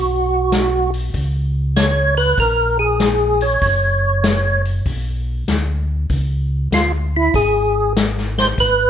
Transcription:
Already playing: tonewheel organ B1 F#4
0.52 snare, closed hi-hat
0.94 open hi-hat
1.14 tonewheel organ C#2, kick, open hi-hat
1.76 tonewheel organ C#5, snare, closed hi-hat
2.17 tonewheel organ B4, open hi-hat
2.37 tonewheel organ A#1 A#4, kick, open hi-hat
2.79 tonewheel organ G#4
3.00 snare, closed hi-hat
3.41 tonewheel organ C#5, open hi-hat
3.61 tonewheel organ F#1, kick, open hi-hat
4.24 snare, closed hi-hat
4.65 open hi-hat
4.85 tonewheel organ B1, kick, open hi-hat
5.48 tonewheel organ D2, snare, closed hi-hat
6.10 tonewheel organ C#2, kick, open hi-hat
6.71 tonewheel organ D2 F4, snare, closed hi-hat
7.16 tonewheel organ E4
7.34 tonewheel organ G#1 G#4, kick, open hi-hat
7.96 snare, closed hi-hat
8.17 snare
8.38 tonewheel organ C5, snare, open hi-hat
8.58 tonewheel organ G#1 B4, kick, open hi-hat

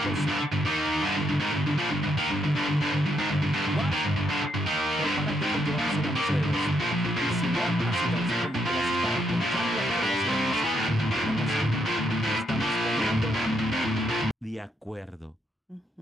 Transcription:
0.03 distorted electric guitar G2 D3
0.16 distorted electric guitar G2 D3
0.28 distorted electric guitar G2 D3
0.40 muted distorted electric guitar stroke
0.53 distorted electric guitar G2 D3
0.66 distorted electric guitar D#3 A#3 D#4
1.03 distorted electric guitar G2 D3
1.17 distorted electric guitar G2 D3
1.29 distorted electric guitar G2 D3
1.40 distorted electric guitar G#2 D#3
1.53 distorted electric guitar G2 D3
1.67 distorted electric guitar G2 D3
1.78 distorted electric guitar A#2 F3
1.91 distorted electric guitar G2 D3
2.03 distorted electric guitar G2 D3
2.17 distorted electric guitar D#3 A#3
2.30 distorted electric guitar G2 D3
2.43 distorted electric guitar G2 D3
2.55 distorted electric guitar G2 D3
2.68 distorted electric guitar G2 D3
2.81 distorted electric guitar G2 D3
2.93 distorted electric guitar G2 D3
3.06 distorted electric guitar G2 D3
3.18 distorted electric guitar G#2 D#3
3.30 distorted electric guitar G2 D3
3.42 distorted electric guitar G2 D3
3.53 distorted electric guitar G2 D3
3.66 distorted electric guitar G2 D3
3.79 distorted electric guitar G2 D3
3.92 distorted electric guitar D#3 A#3
4.05 distorted electric guitar G2 D3
4.16 distorted electric guitar G2 D3
4.29 distorted electric guitar G2 D3
4.43 muted distorted electric guitar stroke
4.54 distorted electric guitar G2 D3
4.67 distorted electric guitar D#3 A#3 D#4
5.03 distorted electric guitar G2 D3
5.17 distorted electric guitar G2 D3
5.29 distorted electric guitar G2 D3
5.42 distorted electric guitar G#2 D#3
5.55 distorted electric guitar G2 D3
5.66 distorted electric guitar G2 D3
5.78 distorted electric guitar A#2 F3
5.92 distorted electric guitar G2 D3
6.04 distorted electric guitar G2 D3
6.16 distorted electric guitar D#3 A#3
6.29 distorted electric guitar G2 D3
6.43 distorted electric guitar G2 D3
6.53 distorted electric guitar G2 D3
6.65 distorted electric guitar G2 D3
6.80 distorted electric guitar A#2 F3
6.92 distorted electric guitar A#2 F3
7.05 distorted electric guitar A#2 F3
7.16 distorted electric guitar A#2 F3
7.29 distorted electric guitar A#2 F3
7.43 distorted electric guitar A#2 F3
7.54 distorted electric guitar A#2 F3
7.67 distorted electric guitar A#2 F3
7.79 distorted electric guitar A#2 F3
7.92 distorted electric guitar F3 C4
8.04 distorted electric guitar A#2 F3
8.16 distorted electric guitar A#2 F3
8.29 distorted electric guitar A#2 F3
8.42 muted distorted electric guitar stroke
8.55 distorted electric guitar A#2 F3
8.66 distorted electric guitar F3 C4 F4
9.04 distorted electric guitar A#2 F3
9.16 distorted electric guitar A#2 F3
9.29 distorted electric guitar A#2 F3
9.40 distorted electric guitar A#2 F3
9.53 distorted electric guitar A#2 F3 A#3
9.77 distorted electric guitar C3 G3
9.89 distorted electric guitar A#2 F3
10.02 distorted electric guitar G3 D4 G4
10.27 distorted electric guitar C3 G3 C4
10.52 distorted electric guitar D3 A3
10.63 distorted electric guitar E3 B3
10.74 distorted electric guitar D2 A2
10.87 distorted electric guitar D2 A2
10.99 distorted electric guitar D2 A2
11.11 distorted electric guitar D#2 A#2
11.23 distorted electric guitar D2 A2
11.37 distorted electric guitar D2 A2
11.48 distorted electric guitar D2 A2
11.61 distorted electric guitar D2 A2
11.72 distorted electric guitar D2 A2
11.85 distorted electric guitar A#2 F3
11.98 distorted electric guitar D2 A2
12.10 distorted electric guitar D2 A2
12.23 distorted electric guitar D2 A2
12.36 muted distorted electric guitar stroke
12.49 distorted electric guitar D2 A2
12.60 distorted electric guitar A#2 F3 A#3
12.98 distorted electric guitar D2 A2
13.11 distorted electric guitar D2 A2
13.22 distorted electric guitar D2 A2
13.34 distorted electric guitar D#2 A#2
13.47 distorted electric guitar D2 A2
13.59 distorted electric guitar D2 A2
13.72 distorted electric guitar F2 C3
13.84 distorted electric guitar D2 A2
13.97 distorted electric guitar D2 A2
14.09 distorted electric guitar A#2 F3
14.21 distorted electric guitar D2 A2

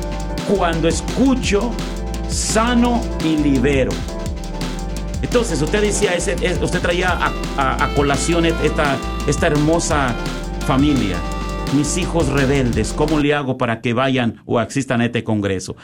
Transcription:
Already playing: sub bass G1, tine electric piano D#3 F3 G3 D4, analog synth pad F4 D5 G5
0.02 tine electric piano D#3 F3 G3 D4, closed hi-hat, open hi-hat
0.12 snare
0.20 snare, closed hi-hat
0.28 tine electric piano D#3 F3 G3 D4, closed hi-hat
0.38 snare, closed hi-hat
0.55 sub bass G1, snare, closed hi-hat
0.73 sub bass G1, snare, closed hi-hat
0.89 tine electric piano D#3 F3 G3 D4, kick, snare, closed hi-hat
1.00 snare
1.08 snare, closed hi-hat
1.17 kick, snare
1.26 snare, closed hi-hat
1.35 snare
1.43 sub bass F1, tine electric piano F3 G3 A3 E4, analog synth pad E4 A4, kick, closed hi-hat
1.53 snare
1.61 snare, closed hi-hat
1.69 tine electric piano F3 G3 A3 E4, snare
1.79 snare, closed hi-hat
1.96 sub bass A1, closed hi-hat
2.05 snare
2.14 snare, closed hi-hat
2.23 snare
2.32 kick, closed hi-hat
2.41 snare
2.49 snare, closed hi-hat
2.59 snare
2.66 tine electric piano F3 G3 A3 E4, snare, closed hi-hat
2.76 snare
2.84 tine electric piano F3 G3 A3 E4, closed hi-hat, open hi-hat
2.94 snare
3.02 snare, closed hi-hat
3.10 tine electric piano F3 G3 A3 E4, closed hi-hat
3.19 snare, closed hi-hat
3.38 sub bass A1, snare, closed hi-hat
3.55 snare, closed hi-hat
3.73 sub bass F1, kick, closed hi-hat
3.91 snare, closed hi-hat
4.00 kick, snare
4.08 sub bass D#1, tine electric piano F3 G3 A3 E4, snare, closed hi-hat
4.18 snare
4.25 tine electric piano D#3 F3 G3 D4, analog synth pad F4 D5 G5, kick, closed hi-hat
4.36 snare
4.44 snare, closed hi-hat
4.52 tine electric piano D#3 F3 G3 D4, snare
4.61 snare, closed hi-hat
4.79 sub bass G1, closed hi-hat
4.88 snare
4.96 snare, closed hi-hat
5.07 snare
5.14 kick, closed hi-hat
5.23 snare
5.31 snare, closed hi-hat
5.41 snare
5.49 tine electric piano D#3 F3 G3 D4, snare, closed hi-hat
5.59 snare
5.66 tine electric piano D#3 F3 G3 D4, snare, closed hi-hat
5.76 snare, closed hi-hat
5.85 snare, closed hi-hat
5.93 tine electric piano D#3 F3 G3 D4, snare, closed hi-hat
6.02 snare, closed hi-hat
6.20 sub bass G1, snare, closed hi-hat
6.30 snare
6.38 sub bass G1, snare, closed hi-hat
6.47 snare, closed hi-hat
6.54 tine electric piano D#3 F3 G3 D4, kick, snare, closed hi-hat
6.65 closed hi-hat
6.72 snare, closed hi-hat
6.82 kick, snare
6.91 snare, closed hi-hat
6.99 snare, closed hi-hat
7.08 sub bass F1, tine electric piano F3 G3 A3 E4, analog synth pad E4 A4, tenor saxophone F4, kick, closed hi-hat
7.18 snare
7.26 tenor saxophone G4, snare, closed hi-hat
7.34 tine electric piano F3 G3 A3 E4, snare
7.43 snare, closed hi-hat
7.61 sub bass A1, closed hi-hat
7.71 snare
7.79 tenor saxophone A4, snare, closed hi-hat
7.89 snare
7.96 kick, closed hi-hat
8.06 snare
8.14 tenor saxophone A4, snare, closed hi-hat
8.24 snare
8.31 tine electric piano F3 G3 A3 E4, snare, closed hi-hat
8.41 snare
8.49 tine electric piano F3 G3 A3 E4, tenor saxophone F4, closed hi-hat, open hi-hat
8.59 snare
8.67 tenor saxophone G4, snare, closed hi-hat
8.75 tine electric piano F3 G3 A3 E4, closed hi-hat
8.84 snare, closed hi-hat
9.02 sub bass A1, snare, closed hi-hat
9.20 snare, closed hi-hat
9.38 sub bass F1, kick, closed hi-hat
9.55 snare, closed hi-hat
9.65 kick, snare
9.72 sub bass D#1, tine electric piano F3 G3 A3 E4, snare, closed hi-hat
9.82 snare
9.90 tine electric piano D#3 F3 G3 D4, tenor saxophone D#4, analog synth pad F4 D5, kick, closed hi-hat
9.99 snare
10.08 tenor saxophone F4, snare, closed hi-hat
10.16 tine electric piano D#3 F3 G3 D4, snare
10.25 snare, closed hi-hat
10.43 sub bass G1, closed hi-hat
10.52 snare
10.61 tenor saxophone F4, snare, closed hi-hat
10.70 snare
10.79 tenor saxophone A4, kick, closed hi-hat
10.88 snare
10.96 snare, closed hi-hat
11.06 snare
11.14 tine electric piano D#3 F3 G3 D4, tenor saxophone G4, snare, closed hi-hat
11.23 snare
11.31 tine electric piano D#3 F3 G3 D4, closed hi-hat, open hi-hat
11.41 snare
11.49 snare, closed hi-hat
11.58 tine electric piano D#3 F3 G3 D4, closed hi-hat
11.67 snare, closed hi-hat
11.84 sub bass G1, snare, closed hi-hat
12.01 sub bass G1, snare, closed hi-hat
12.19 tine electric piano D#3 F3 G3 D4, kick, snare, closed hi-hat
12.29 snare
12.36 snare, closed hi-hat
12.47 kick, snare
12.55 snare, closed hi-hat
12.64 snare
12.72 sub bass F1, tine electric piano F3 G3 A3 E4, analog synth pad E4 A4 G5, kick, closed hi-hat
12.83 snare
12.90 snare, closed hi-hat
12.99 tine electric piano F3 G3 A3 E4, snare
13.08 snare, closed hi-hat

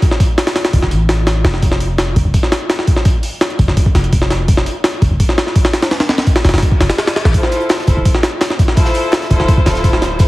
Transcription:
0.02 kick, open hi-hat
0.11 snare
0.20 kick, open hi-hat
0.38 snare, open hi-hat
0.47 snare, open hi-hat
0.56 snare, open hi-hat
0.65 snare, open hi-hat
0.73 808-style bass D1, kick, open hi-hat
0.82 808-style bass D1, snare
0.91 808-style bass A1, open hi-hat
1.09 snare, open hi-hat
1.27 snare, open hi-hat
1.44 808-style bass F1, snare, open hi-hat
1.54 snare
1.62 kick, open hi-hat
1.71 snare
1.80 open hi-hat
1.98 snare, open hi-hat
2.16 808-style bass F1, kick, open hi-hat
2.25 808-style bass F1
2.34 kick, open hi-hat
2.43 snare
2.52 snare, open hi-hat
2.70 snare, open hi-hat
2.79 snare
2.88 kick, open hi-hat
2.96 snare
3.05 kick, open hi-hat
3.23 open hi-hat
3.41 snare, open hi-hat
3.50 closed hi-hat
3.59 808-style bass F1, kick, open hi-hat
3.68 808-style bass F1, snare
3.77 kick, open hi-hat
3.86 kick
3.95 808-style bass F1, snare, open hi-hat
4.04 closed hi-hat
4.13 kick, open hi-hat
4.22 snare
4.30 snare, open hi-hat
4.48 kick, open hi-hat
4.57 snare
4.66 open hi-hat
4.84 snare, open hi-hat
5.02 808-style bass F1, kick, open hi-hat
5.11 808-style bass F1
5.20 kick, open hi-hat
5.29 snare
5.38 snare, open hi-hat
5.47 snare
5.55 kick, open hi-hat
5.65 snare, open hi-hat
5.73 snare, open hi-hat
5.82 snare, open hi-hat
5.91 snare, open hi-hat
6.00 snare, open hi-hat
6.09 snare, open hi-hat
6.18 snare, open hi-hat
6.27 kick, open hi-hat
6.36 snare, open hi-hat
6.45 808-style bass F1, snare, open hi-hat
6.49 snare, open hi-hat
6.53 808-style bass F1, snare, open hi-hat
6.58 snare, open hi-hat
6.63 kick, open hi-hat, reverse cymbal
6.72 kick
6.80 808-style bass F1, snare, open hi-hat
6.90 snare, open hi-hat
6.98 snare, open hi-hat
7.07 snare, open hi-hat
7.16 snare, open hi-hat
7.25 808-style bass A1, snare, open hi-hat
7.34 string section E4 F4 A4 C5, kick, closed hi-hat, open hi-hat
7.43 snare
7.52 closed hi-hat, open hi-hat
7.60 closed hi-hat
7.69 snare, closed hi-hat, open hi-hat
7.79 snare
7.87 808-style bass D1, string section E4 F4 A4 C5, kick, closed hi-hat, open hi-hat
7.96 808-style bass D1
8.05 kick, closed hi-hat, open hi-hat
8.15 snare
8.23 snare, closed hi-hat, open hi-hat
8.41 snare, closed hi-hat, open hi-hat
8.50 snare, closed hi-hat
8.59 kick, closed hi-hat, open hi-hat
8.68 snare
8.76 string section E4 F4 A4 C5, kick, closed hi-hat, open hi-hat
8.85 snare
8.94 closed hi-hat, open hi-hat
9.12 snare, closed hi-hat, open hi-hat
9.22 snare, closed hi-hat
9.30 808-style bass D1, string section E4 F4 A4 C5, kick, closed hi-hat, open hi-hat
9.39 808-style bass D1, snare
9.48 kick, closed hi-hat, open hi-hat
9.57 kick
9.66 808-style bass D1, string section E4 F4 A4 C5, snare, closed hi-hat, open hi-hat
9.75 snare, closed hi-hat
9.84 kick, closed hi-hat, open hi-hat
9.93 snare
10.02 snare, closed hi-hat, open hi-hat
10.19 string section E4 F4 A4 C5, kick, closed hi-hat, open hi-hat

